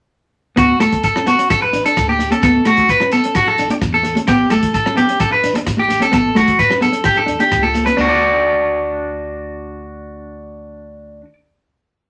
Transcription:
0.56 D2 B3 F#4, kick, cross-stick, closed hi-hat, shekere
0.80 D2 A3 A4, cross-stick, closed hi-hat, high conga, shekere
0.92 D2, kick, closed hi-hat
1.03 A4, kick, closed hi-hat, shekere
1.16 C#4, cross-stick
1.26 B3 F#4, closed hi-hat, low conga, shekere
1.39 C#4, closed hi-hat, shekere
1.50 A4, kick, cross-stick, closed hi-hat, shekere
1.62 B4, low conga, shekere
1.73 A1 D4, closed hi-hat, shekere
1.86 D4 A4, closed hi-hat, shekere
1.97 D2, kick, cross-stick, closed hi-hat, shekere
2.08 G4, high conga, shekere
2.19 closed hi-hat, high conga, low conga, shekere
2.31 C#4 A4, closed hi-hat, high conga, shekere
2.42 D2 B3 A4, kick, cross-stick, closed hi-hat, shekere
2.65 D2 A3 F#4, cross-stick, closed hi-hat, high conga, shekere
2.77 D2, kick, closed hi-hat
2.89 B4, kick, closed hi-hat, shekere
3.00 C#4, cross-stick
3.12 B3 A4, closed hi-hat, shekere
3.24 C#4, closed hi-hat, shekere
3.35 F#4, kick, cross-stick, closed hi-hat, shekere
3.47 A4, low conga, shekere
3.58 A1 D4, closed hi-hat, shekere
3.70 D4, muted clean electric guitar stroke, closed hi-hat, high conga, shekere
3.81 E2, kick, cross-stick, closed hi-hat, shekere
3.93 A4, high conga, shekere
4.03 closed hi-hat, high conga, low conga, shekere
4.15 C#4, closed hi-hat, high conga, shekere
4.28 A1 B3 G4, kick, cross-stick, closed hi-hat, shekere
4.50 A1 A3 A4, cross-stick, closed hi-hat, high conga, shekere
4.63 A1, kick, closed hi-hat
4.74 A4, kick, closed hi-hat, shekere
4.86 C#4, cross-stick
4.96 B3 G4, closed hi-hat, low conga, shekere
5.09 C#4, closed hi-hat, shekere
5.20 A4, kick, cross-stick, closed hi-hat, shekere
5.31 B4, low conga, shekere
5.44 E2 D4, closed hi-hat, shekere
5.54 D4, muted clean electric guitar stroke, closed hi-hat, high conga, shekere
5.67 A1, kick, cross-stick, closed hi-hat, shekere
5.77 G4, high conga, shekere
5.88 closed hi-hat, high conga, low conga, shekere
6.00 C#4 A4, closed hi-hat, high conga
6.12 A1 B3 A4, kick, cross-stick, closed hi-hat, shekere
6.35 A1 A3 F#4, cross-stick, closed hi-hat, high conga, shekere
6.48 A1, kick, closed hi-hat, shekere
6.59 B4, kick, closed hi-hat, shekere
6.70 C#4, cross-stick, shekere
6.81 B3 A4, closed hi-hat, low conga, shekere
6.92 C#4, closed hi-hat, shekere
7.04 G4, kick, cross-stick, closed hi-hat, shekere
7.16 A4, low conga, shekere
7.26 E2 D4, closed hi-hat, shekere
7.39 D4 G4, closed hi-hat, high conga, shekere
7.51 C#2, kick, cross-stick, closed hi-hat, shekere
7.62 A4, high conga, shekere
7.74 closed hi-hat, high conga, low conga, shekere
7.86 C#4 B4, closed hi-hat, high conga, shekere
7.97 D2 D4 F#4, high conga, shekere
8.05 muted clean electric guitar stroke
8.09 D5

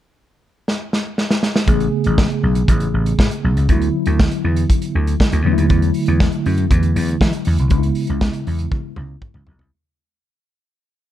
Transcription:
0.68 snare
0.93 snare
1.18 snare
1.31 snare
1.43 snare
1.56 snare
1.66 A1 C#3 A3 B3 G#4, kick, closed hi-hat
1.80 closed hi-hat
2.04 A1, closed hi-hat
2.18 kick, snare
2.30 closed hi-hat
2.43 B1
2.55 closed hi-hat
2.68 A1, kick, closed hi-hat
2.80 closed hi-hat
2.94 A1
3.06 closed hi-hat
3.19 A2, kick, snare
3.31 closed hi-hat
3.44 B1
3.57 C#2, closed hi-hat
3.68 D2 D3 F3 B3 E4, kick, closed hi-hat
3.75 F#3
3.82 closed hi-hat
4.06 D2, closed hi-hat
4.20 kick, snare
4.31 closed hi-hat
4.44 E2
4.57 closed hi-hat
4.70 kick, closed hi-hat
4.82 closed hi-hat
4.95 D2
5.07 closed hi-hat
5.20 kick, snare
5.32 D2, closed hi-hat
5.44 E2 D3 F#3 A3 D4
5.53 E4
5.58 D#2, closed hi-hat
5.70 E2, kick, closed hi-hat
5.82 closed hi-hat
5.94 open hi-hat
6.06 E2, closed hi-hat
6.20 kick, snare
6.32 closed hi-hat
6.46 F#2, open hi-hat
6.58 closed hi-hat
6.71 E2, kick, closed hi-hat
6.83 closed hi-hat
6.96 E2, open hi-hat
7.08 closed hi-hat
7.21 E3, kick, snare
7.33 closed hi-hat
7.45 E2, open hi-hat
7.59 C2, closed hi-hat
7.69 C#2 C#3 G#3 B3 D4, kick, closed hi-hat
7.78 E4
7.83 closed hi-hat
7.95 open hi-hat
8.07 C#2, closed hi-hat
8.21 kick, snare
8.33 closed hi-hat
8.47 E2, open hi-hat
8.59 closed hi-hat
8.72 kick, high tom
8.96 C#2, mid tom
9.22 kick, mid tom
9.34 C#2, mid tom
9.47 B1, floor tom
9.59 C2, floor tom

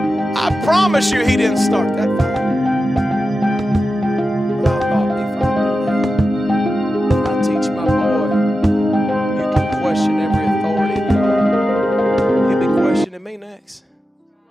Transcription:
Already playing: G#3 D#4 G4 G5
0.04 D#4
0.18 G5
0.35 cajon slap
0.49 G5, cajon bass
0.65 G#3 G5
0.95 G#3 G5
1.13 cajon slap
1.26 C#3 G#3 C4 F4, cajon bass, cajon slap
1.44 cajon slap
1.57 G#3 G5
1.72 A#4 G5, cajon slap
2.03 C5, cajon slap
2.19 F5, cajon bass
2.34 G5, cajon slap
2.50 C4
2.66 G5
2.83 cajon slap
2.96 F5 G5, cajon bass
3.11 G#3 G5
3.42 G#3 G5
3.59 cajon slap
3.71 G#3 C4 D#4, cajon bass, cajon slap
3.91 cajon slap
4.03 G#3 G5
4.18 F4 F5
4.49 G#4, cajon slap
4.64 C5, cajon bass
4.80 G5, cajon slap
4.94 G#3
5.10 F5
5.28 cajon slap
5.41 C5 G5, cajon bass
5.56 G#3 D#5
5.88 G#3 F5
6.04 cajon slap
6.18 G#3, cajon bass
6.49 G#3 G5, cajon slap
6.66 F4 F5
6.81 cajon slap
6.95 G#4, cajon slap
7.11 C5, cajon bass
7.26 G5, cajon slap
7.41 G#3
7.55 F5, cajon slap
7.86 C5 G5, cajon bass
8.01 G#3 D#5
8.20 cajon slap
8.31 G#3 F5
8.63 G#3 D#4 G4, cajon bass, cajon slap
8.79 cajon slap
8.93 G#3 G5
9.09 C5 G5, cajon slap
9.39 D#5, cajon slap
9.55 G5, cajon bass
9.70 G5, cajon slap
9.85 D#4
10.00 G5
10.18 cajon slap
10.30 G5, cajon bass
10.47 G#3 G5
10.77 G#3 G5
10.96 cajon slap
11.08 C#3 G#3 C4 F4 F5, cajon bass, cajon slap
11.16 D#5
11.23 F5, cajon slap
11.30 D#5
11.38 G#3 F5
11.46 D#5
11.53 A#4 F5, cajon slap
11.61 D#5
11.69 C5
11.76 A#4
11.83 G#4
11.88 cajon slap
11.92 C5
11.98 A#4 F5
12.06 G#4
12.14 C5
12.18 A#4, cajon slap
12.29 C4 G#4
12.37 C5
12.44 A#4
12.52 G#4
12.61 F4, cajon slap
12.69 D#4
12.77 F4 F5
12.84 D#4
12.92 G#3 F4
12.99 D#4

